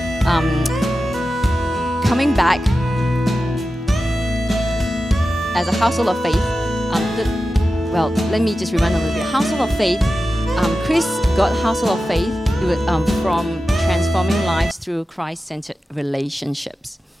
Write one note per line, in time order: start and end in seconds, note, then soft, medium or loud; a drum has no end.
0.00 0.21 E3 soft
0.00 0.22 G#3 soft
0.00 0.22 B3 soft
0.00 0.21 E4 medium
0.00 0.23 E5 medium
0.21 1.08 B1 medium
0.21 0.52 E3 soft
0.21 0.53 G#3 medium
0.21 0.51 B3 medium
0.21 0.67 D5 medium
0.21 kick medium
0.21 closed hi-hat medium
0.25 0.51 E4 medium
0.52 0.81 E3 soft
0.52 0.82 G#3 soft
0.52 0.83 B3 soft
0.52 0.82 E4 soft
0.69 1.11 C#5 medium
0.82 1.13 E2 medium
0.82 1.13 B2 medium
0.82 1.13 E3 medium
0.82 1.14 G#3 medium
0.82 1.13 B3 medium
0.82 1.12 E4 medium
0.82 snare loud
0.82 closed hi-hat medium
1.13 1.43 E3 soft
1.13 1.43 G#3 soft
1.13 1.44 B3 soft
1.13 1.44 E4 soft
1.13 2.08 B4 medium
1.13 closed hi-hat medium
1.43 2.31 E2 medium
1.43 1.74 E2 medium
1.43 1.75 B2 medium
1.43 1.75 E3 medium
1.43 1.74 G#3 medium
1.43 1.73 B3 medium
1.43 1.72 E4 medium
1.43 kick loud
1.43 closed hi-hat medium
1.74 2.05 E3 soft
1.74 2.05 G#3 soft
1.74 2.05 B3 soft
1.74 2.05 E4 soft
2.04 2.36 E2 medium
2.04 2.36 B2 medium
2.04 2.36 E3 medium
2.04 2.35 G#3 medium
2.04 2.35 B3 medium
2.04 2.34 E4 medium
2.04 2.65 G#4 medium
2.04 snare medium
2.04 closed hi-hat medium
2.35 2.65 E3 soft
2.35 2.66 G#3 soft
2.35 2.66 B3 medium
2.35 2.66 E4 medium
2.35 kick medium
2.35 closed hi-hat medium
2.66 3.53 B1 medium
2.66 2.97 E3 medium
2.66 2.97 G#3 medium
2.66 2.97 B3 medium
2.66 2.95 E4 medium
2.66 3.54 B4 medium
2.66 kick loud
2.66 closed hi-hat medium
2.97 3.26 E3 soft
2.97 3.26 G#3 soft
2.97 3.27 B3 soft
2.97 3.27 E4 soft
3.26 3.57 E2 medium
3.26 3.58 B2 medium
3.26 3.58 E3 medium
3.26 3.58 G#3 medium
3.26 3.57 B3 medium
3.26 3.56 E4 medium
3.26 snare loud
3.26 closed hi-hat medium
3.57 3.87 E3 soft
3.57 3.89 G#3 soft
3.57 3.88 B3 soft
3.57 3.88 E4 medium
3.57 closed hi-hat medium
3.88 4.75 A1 medium
3.88 4.19 A2 medium
3.88 4.19 E3 medium
3.88 4.19 A3 medium
3.88 4.19 B3 medium
3.88 4.17 E4 medium
3.88 4.46 E5 loud
3.88 kick loud
3.88 closed hi-hat medium
4.19 4.48 A3 soft
4.19 4.49 B3 soft
4.19 4.49 E4 medium
4.49 4.80 A2 medium
4.49 4.80 E3 medium
4.49 4.80 A3 medium
4.49 4.79 B3 medium
4.49 4.78 E4 medium
4.49 5.07 E5 medium
4.49 snare medium
4.49 closed hi-hat medium
4.79 5.10 A3 soft
4.79 5.11 B3 medium
4.79 5.10 E4 medium
4.79 kick medium
4.79 closed hi-hat medium
5.11 5.98 E2 medium
5.11 5.42 E3 soft
5.11 5.42 A3 medium
5.11 5.42 B3 medium
5.11 5.40 E4 medium
5.11 5.59 D5 medium
5.11 kick loud
5.11 closed hi-hat medium
5.41 5.72 A3 soft
5.41 5.72 B3 soft
5.41 5.72 E4 medium
5.57 6.04 C#5 medium
5.72 6.03 A2 medium
5.72 6.03 E3 medium
5.72 6.03 A3 medium
5.72 6.02 B3 medium
5.72 6.01 E4 medium
5.72 snare loud
5.72 closed hi-hat medium
6.02 6.32 A3 soft
6.02 6.32 B3 soft
6.02 6.33 E4 soft
6.02 6.93 B4 medium
6.02 closed hi-hat medium
6.32 7.20 A1 medium
6.32 6.64 A2 medium
6.32 6.64 E3 medium
6.32 6.64 A3 medium
6.32 6.63 B3 medium
6.32 6.62 E4 medium
6.32 kick loud
6.32 closed hi-hat medium
6.63 6.93 A3 soft
6.63 6.94 B3 soft
6.63 6.94 E4 soft
6.94 7.25 A2 medium
6.94 7.25 E3 medium
6.94 7.25 A3 medium
6.94 7.24 B3 medium
6.94 7.22 E4 medium
6.94 7.52 G#4 medium
6.94 snare medium
6.94 closed hi-hat medium
7.24 7.54 A3 soft
7.24 7.55 B3 soft
7.24 7.55 E4 medium
7.24 kick medium
7.24 closed hi-hat medium
7.54 8.43 E2 medium
7.54 7.86 E3 soft
7.54 7.86 A3 soft
7.54 7.85 B3 medium
7.54 7.84 E4 medium
7.54 8.43 A4 medium
7.54 kick loud
7.54 closed hi-hat medium
7.85 8.15 A3 soft
7.85 8.16 B3 soft
7.85 8.16 E4 soft
8.15 8.47 A2 medium
8.15 8.47 E3 medium
8.15 8.48 A3 medium
8.15 8.46 B3 medium
8.15 8.45 E4 medium
8.15 snare loud
8.15 closed hi-hat medium
8.46 8.78 A3 soft
8.46 8.78 B3 medium
8.46 8.78 E4 medium
8.46 closed hi-hat medium
8.77 9.65 D2 medium
8.77 9.09 D3 medium
8.77 9.09 F#3 medium
8.77 9.10 A3 medium
8.77 9.09 D4 medium
8.77 9.08 E4 medium
8.77 9.22 E5 loud
8.77 kick loud
8.77 closed hi-hat medium
9.09 9.39 A3 soft
9.09 9.39 D4 soft
9.09 9.40 E4 medium
9.22 9.35 D5 loud
9.39 9.70 D3 medium
9.39 9.70 F#3 medium
9.39 9.71 A3 medium
9.39 9.71 D4 medium
9.39 9.70 E4 medium
9.39 9.97 E5 medium
9.39 snare medium
9.39 closed hi-hat medium
9.70 10.01 A3 soft
9.70 10.02 D4 soft
9.70 10.01 E4 medium
9.70 kick medium
9.70 closed hi-hat medium
10.01 10.88 A1 medium
10.01 10.32 F#3 medium
10.01 10.32 A3 medium
10.01 10.32 D4 medium
10.01 10.30 E4 medium
10.01 10.44 D5 medium
10.01 kick loud
10.01 closed hi-hat medium
10.32 10.62 A3 soft
10.32 10.62 D4 soft
10.32 10.62 E4 soft
10.47 10.90 C#5 medium
10.63 10.93 D3 medium
10.63 10.93 F#3 medium
10.63 10.93 A3 medium
10.63 10.93 D4 medium
10.63 10.91 E4 medium
10.63 snare loud
10.63 closed hi-hat medium
10.93 11.22 A3 soft
10.93 11.23 D4 soft
10.93 11.23 E4 soft
10.93 11.81 B4 medium
10.93 closed hi-hat medium
11.23 12.11 D2 medium
11.23 11.54 D3 medium
11.23 11.54 F#3 medium
11.23 11.54 A3 medium
11.23 11.53 D4 medium
11.23 11.52 E4 medium
11.23 kick loud
11.23 closed hi-hat medium
11.53 11.84 A3 soft
11.53 11.85 D4 soft
11.53 11.84 E4 soft
11.84 12.15 D3 medium
11.84 12.16 F#3 medium
11.84 12.16 A3 medium
11.84 12.14 D4 medium
11.84 12.13 E4 medium
11.84 12.43 A4 medium
11.84 snare medium
11.84 closed hi-hat medium
12.14 12.45 A3 soft
12.14 12.46 D4 soft
12.14 12.46 E4 soft
12.14 kick medium
12.14 closed hi-hat medium
12.45 12.98 C#2 medium
12.45 12.76 F#3 medium
12.45 12.77 A3 medium
12.45 12.77 D4 medium
12.45 12.75 E4 medium
12.45 13.34 B4 medium
12.45 kick loud
12.45 closed hi-hat medium
12.76 13.07 A3 soft
12.76 13.07 D4 soft
12.76 13.07 E4 soft
13.06 13.60 D2 medium
13.06 13.38 D3 medium
13.06 13.38 F#3 medium
13.06 13.38 A3 medium
13.06 13.38 D4 medium
13.06 13.36 E4 medium
13.06 snare loud
13.06 closed hi-hat medium
13.38 13.69 A3 soft
13.38 13.69 D4 medium
13.38 13.68 E4 medium
13.38 closed hi-hat medium
13.69 13.99 E2 medium
13.69 14.56 E2 medium
13.69 13.99 B2 medium
13.69 14.00 E3 medium
13.69 14.00 B3 medium
13.69 13.99 E4 medium
13.69 13.98 G#4 medium
13.69 14.26 E5 loud
13.69 kick loud
13.69 closed hi-hat medium
13.99 14.30 E3 soft
13.99 14.30 B3 soft
13.99 14.30 E4 soft
13.99 14.30 G#4 medium
14.30 14.61 E2 medium
14.30 14.61 B2 medium
14.30 14.61 E3 medium
14.30 14.61 B3 medium
14.30 14.61 E4 medium
14.30 14.60 G#4 medium
14.30 14.71 E5 medium
14.30 snare loud
14.30 closed hi-hat soft
14.60 14.71 E3 soft
14.60 14.71 B3 soft
14.60 14.71 E4 soft
14.60 14.71 G#4 medium
14.60 kick medium
14.60 closed hi-hat medium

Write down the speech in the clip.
um, coming back as a household of faith, um, the, well, let me just rewind a little bit. Household of faith um, Chris got Household of Faith um, from transforming lives through Christ centered relationships.